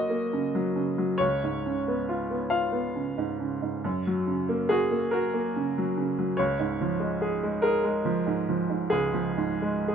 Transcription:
Already playing: F#2 C#3 F#3 A#3 F#4 C#5 D#5
0.10 A#3
0.33 C#3
0.55 F#3
0.76 C#3
0.98 F#3
1.18 C#2 C#5
1.44 G#2
1.66 C#3
1.88 B3
2.09 F4
2.31 B3
2.50 F4 F5
2.72 B3
2.96 C#3
3.18 G#2
3.40 C#3
3.62 G#2
3.84 F#2
4.07 F#3
4.27 C#3
4.49 A#3
4.69 F#4 G#4
4.91 A#3
5.11 F#4 A#4
5.34 A#3
5.56 C#3
5.78 F#3
5.97 C#3
6.19 F#3
6.37 C#2 C#5
6.59 G#2
6.81 F3
7.00 G#3
7.22 G#4
7.43 G#3
7.62 G#4 A#4
7.84 G#3
8.05 F3
8.27 G#2
8.49 F3
8.70 G#2
8.90 C#2 G#4
9.14 F3
9.37 G#2
9.62 G#3
9.88 G#4

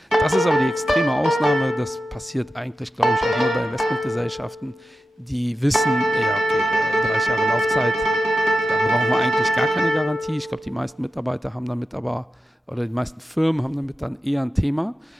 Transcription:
0.11 A4
0.32 A#4
0.51 A4
0.88 D5
1.24 A#4
1.44 A4
3.03 A4
3.21 A#4 A#5
3.27 A5
3.32 D5 E5 F5
3.38 A#4 D5
3.78 A4
5.74 A4
5.87 A4
6.00 A4
6.13 A4
6.22 A4
6.36 A4
6.50 A4
6.59 A4
6.73 A4
6.82 A4
6.93 A4
7.04 A4
7.14 A4
7.26 A4
7.38 A4
7.48 A4
7.59 A4
7.70 A4
7.80 A4
7.94 A4
8.05 A4
8.14 A4
8.25 A4
8.37 A4
8.47 A4
8.59 A4
8.69 A4
8.79 A4
8.89 A4
9.01 A4
9.13 A4
9.22 A4
9.33 A4
9.45 A4
9.58 A4
9.67 A4
9.78 A4

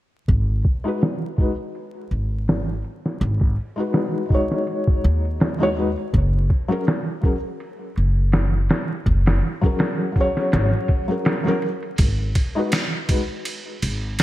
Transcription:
0.28 G#1, kick, ride
0.64 kick, ride
0.84 G#3 D#4 F#4 B4
1.02 snare, ride
1.36 G#3 D#4 F#4, kick, ride
1.41 B4
1.75 ride
2.11 G#1, ride
2.48 snare, ride
2.84 ride
3.06 snare
3.20 G#1, ride
3.41 kick
3.56 open hi-hat
3.76 G#3 D#4 F#4
3.80 B4
3.93 snare, ride
4.26 G#3 D#4
4.30 F#4, kick, ride
4.34 C#5
4.51 snare
4.67 ride
4.88 kick
5.04 D#2, ride
5.25 ride
5.40 snare, ride
5.59 G#3 D#4 F#4, snare
5.63 C#5
5.75 G#3 D#4 F#4, ride
5.79 B4
5.97 ride
6.13 F#1, kick, ride
6.50 kick, ride
6.68 F#3 C#4 G#4 A#4
6.87 snare, ride
7.21 F#3 C#4 G#4 A#4, kick, ride
7.60 ride
7.96 F#1, ride
8.32 snare, ride
8.69 snare, ride
9.06 F#1, kick, ride
9.26 snare, ride
9.61 F#3 C#4 G#4, kick, ride
9.66 A#4
9.79 snare, ride
10.12 F#3 C#4, kick, ride
10.18 G#4 C#5
10.37 snare
10.52 G#1, snare, ride
10.88 kick, ride
11.08 F#3 C#4 G#4
11.12 A#4
11.25 snare, ride
11.44 F#3 C#4 G#4, snare
11.48 A#4
11.62 ride
11.83 ride
11.98 G#1, kick, ride
12.35 kick, ride
12.55 G#3 D#4 F#4 B4
12.72 snare, ride
13.06 G#3 D#4 F#4 B4, kick, ride
13.45 ride
13.82 G#1, ride
14.19 ride

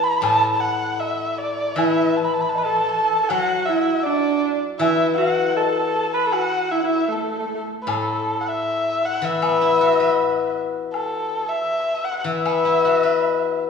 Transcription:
Already playing: E3
0.04 B5
0.22 A2 A5, high woodblock
0.56 A5
0.60 F#5
1.00 E5, low woodblock
1.38 D5
1.76 E3 E4 E5, high woodblock
2.17 A5
2.25 B5
2.34 A5
2.41 B5
2.49 A5
2.55 B4 B5, low woodblock
2.63 A4 A5
2.92 A5
3.24 A4
3.29 F#3 F#4 F#5, high woodblock
3.66 E4 E5
4.03 D4 D5, low woodblock
4.79 E3 E4 E5, high woodblock
5.17 F#4 F#5
5.57 A4 A5, low woodblock
5.64 A4
5.72 A4
5.79 A4
5.87 A4
5.95 A4
6.00 A4
6.14 B4 B5
6.27 A4
6.32 F#4 F#5, high woodblock
6.71 E4 E5
6.80 E4 F#5
6.85 E5
7.08 A3
7.12 A4
7.16 A3
7.23 A3
7.31 A3
7.39 A3
7.46 A3
7.54 A3
7.82 B4
7.87 A2 A4, high woodblock
8.42 F#5
8.49 E5
9.06 F#5
9.22 E3 E5
9.42 B3, high woodblock
9.61 E4
9.81 F#4
10.00 B4
10.94 A4, high woodblock
11.49 E5
12.05 F#5
12.19 F#5
12.24 E3 E5
12.45 B3, high woodblock
12.65 E4
12.85 F#4
13.03 B4
13.21 low woodblock

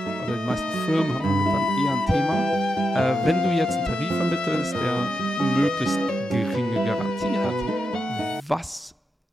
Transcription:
Already playing: F#3 E5
0.06 A3 D#4
0.27 A3 D#5
0.50 A3 D#4
0.73 F#3
0.98 A3 D#4
1.23 G2 B5
1.45 G3 E4
1.68 G3
1.89 G3 E4
2.09 E3 G5
2.32 G3 E4
2.52 G3
2.77 G3 E4
2.98 A2 F5
3.23 F3 C4
3.44 F3
3.68 F3 C4
3.87 A3 E5
4.10 F3 C4
4.31 F3
4.54 F3 C4
4.74 A#2 D#5
4.97 G3 C#4
5.19 G3
5.39 G3 C#4
5.62 E3
5.85 G3 C#4
6.08 G3 C#5
6.30 G3 C#4
6.53 B2 B4
6.76 G3 E4
6.98 G3
7.21 G3 E4
7.44 B2
7.68 A3 D#4
7.93 A3 F#5
8.19 A3 D#4

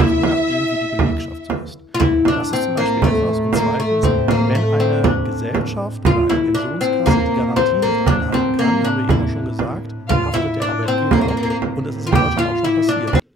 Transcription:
0.00 E4 E5
0.23 frame drum
0.99 frame drum
1.50 frame drum
1.94 F4
2.00 A2 E4, frame drum
2.25 D4, frame drum
2.53 C4
2.77 A#3
3.02 A3, frame drum
3.53 A#3, frame drum
3.80 A3
4.03 C4, frame drum
4.28 A#3, frame drum
4.55 A3
4.80 C4
5.04 D4, frame drum
5.55 frame drum
6.05 A2 F4, frame drum
6.29 E4, frame drum
6.55 D4
6.81 C4
7.06 A#3, frame drum
7.56 C4, frame drum
7.82 A#3
8.06 D4, frame drum
8.32 C4, frame drum
8.59 A#3
8.85 D4
9.09 E4, frame drum
9.59 frame drum
10.09 A2 F4 F5, frame drum
10.34 E4 E5, frame drum
10.60 D4 D5
10.85 C4 C5
11.11 A#3 A#4, frame drum
11.21 A#3
11.28 A#3
11.37 A#3
11.43 A#3
11.50 A#3
11.62 frame drum
12.07 F4
12.12 G4 G5, frame drum
12.37 F4 F5, frame drum
12.64 E4 E5
12.89 D4 D5
13.07 D4
13.13 C4 C5, frame drum

